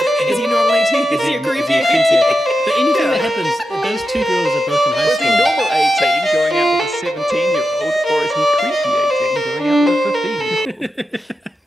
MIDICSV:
0, 0, Header, 1, 2, 480
1, 0, Start_track
1, 0, Tempo, 500835
1, 430, Time_signature, 12, 3, 24, 8
1, 5235, Tempo, 531915
1, 6675, Tempo, 515464
1, 10022, End_track
2, 0, Start_track
2, 0, Title_t, "Violin"
2, 0, Program_c, 0, 40
2, 66, Note_on_c, 0, 74, 87
2, 180, Note_on_c, 0, 72, 84
2, 189, Note_off_c, 0, 74, 0
2, 304, Note_on_c, 0, 71, 81
2, 306, Note_off_c, 0, 72, 0
2, 424, Note_on_c, 0, 74, 96
2, 426, Note_off_c, 0, 71, 0
2, 661, Note_on_c, 0, 76, 98
2, 662, Note_off_c, 0, 74, 0
2, 899, Note_off_c, 0, 76, 0
2, 900, Note_on_c, 0, 74, 80
2, 1138, Note_on_c, 0, 70, 86
2, 1140, Note_off_c, 0, 74, 0
2, 1215, Note_off_c, 0, 70, 0
2, 1377, Note_on_c, 0, 72, 80
2, 1500, Note_off_c, 0, 72, 0
2, 1503, Note_on_c, 0, 74, 82
2, 1622, Note_off_c, 0, 74, 0
2, 1622, Note_on_c, 0, 76, 93
2, 1741, Note_off_c, 0, 76, 0
2, 1756, Note_on_c, 0, 77, 89
2, 1867, Note_off_c, 0, 77, 0
2, 1869, Note_on_c, 0, 76, 99
2, 2105, Note_off_c, 0, 76, 0
2, 2118, Note_on_c, 0, 74, 88
2, 2352, Note_off_c, 0, 74, 0
2, 2354, Note_on_c, 0, 72, 87
2, 2590, Note_off_c, 0, 72, 0
2, 2591, Note_on_c, 0, 74, 91
2, 2821, Note_on_c, 0, 72, 86
2, 2824, Note_off_c, 0, 74, 0
2, 3057, Note_off_c, 0, 72, 0
2, 3063, Note_on_c, 0, 70, 95
2, 3281, Note_off_c, 0, 70, 0
2, 3292, Note_on_c, 0, 70, 92
2, 3369, Note_off_c, 0, 70, 0
2, 3549, Note_on_c, 0, 67, 80
2, 3669, Note_off_c, 0, 67, 0
2, 3675, Note_on_c, 0, 69, 72
2, 3794, Note_on_c, 0, 70, 78
2, 3795, Note_off_c, 0, 69, 0
2, 3915, Note_off_c, 0, 70, 0
2, 3918, Note_on_c, 0, 72, 82
2, 4034, Note_off_c, 0, 72, 0
2, 4039, Note_on_c, 0, 70, 97
2, 4264, Note_on_c, 0, 72, 88
2, 4275, Note_off_c, 0, 70, 0
2, 4507, Note_off_c, 0, 72, 0
2, 4510, Note_on_c, 0, 74, 87
2, 4739, Note_on_c, 0, 75, 91
2, 4748, Note_off_c, 0, 74, 0
2, 4983, Note_off_c, 0, 75, 0
2, 4989, Note_on_c, 0, 77, 104
2, 5228, Note_off_c, 0, 77, 0
2, 5229, Note_on_c, 0, 79, 85
2, 5348, Note_off_c, 0, 79, 0
2, 5350, Note_on_c, 0, 81, 90
2, 5464, Note_on_c, 0, 79, 101
2, 5467, Note_off_c, 0, 81, 0
2, 5696, Note_off_c, 0, 79, 0
2, 5700, Note_on_c, 0, 77, 98
2, 5944, Note_on_c, 0, 75, 94
2, 5946, Note_off_c, 0, 77, 0
2, 6193, Note_off_c, 0, 75, 0
2, 6202, Note_on_c, 0, 65, 94
2, 6439, Note_on_c, 0, 69, 84
2, 6441, Note_off_c, 0, 65, 0
2, 6559, Note_off_c, 0, 69, 0
2, 6559, Note_on_c, 0, 70, 72
2, 6606, Note_off_c, 0, 70, 0
2, 6671, Note_on_c, 0, 72, 75
2, 6719, Note_off_c, 0, 72, 0
2, 6788, Note_on_c, 0, 74, 83
2, 6898, Note_on_c, 0, 72, 93
2, 6907, Note_off_c, 0, 74, 0
2, 7130, Note_on_c, 0, 74, 83
2, 7142, Note_off_c, 0, 72, 0
2, 7372, Note_on_c, 0, 75, 91
2, 7378, Note_off_c, 0, 74, 0
2, 7611, Note_on_c, 0, 70, 88
2, 7617, Note_off_c, 0, 75, 0
2, 7851, Note_off_c, 0, 70, 0
2, 7857, Note_on_c, 0, 74, 94
2, 8095, Note_off_c, 0, 74, 0
2, 8097, Note_on_c, 0, 77, 84
2, 8214, Note_on_c, 0, 75, 84
2, 8221, Note_off_c, 0, 77, 0
2, 8331, Note_on_c, 0, 74, 85
2, 8338, Note_off_c, 0, 75, 0
2, 8576, Note_on_c, 0, 72, 91
2, 8580, Note_off_c, 0, 74, 0
2, 8816, Note_on_c, 0, 70, 83
2, 8823, Note_off_c, 0, 72, 0
2, 9058, Note_on_c, 0, 62, 97
2, 9063, Note_off_c, 0, 70, 0
2, 9293, Note_on_c, 0, 72, 86
2, 9298, Note_off_c, 0, 62, 0
2, 9541, Note_off_c, 0, 72, 0
2, 9547, Note_on_c, 0, 70, 77
2, 9789, Note_on_c, 0, 69, 92
2, 9791, Note_off_c, 0, 70, 0
2, 10022, Note_off_c, 0, 69, 0
2, 10022, End_track
0, 0, End_of_file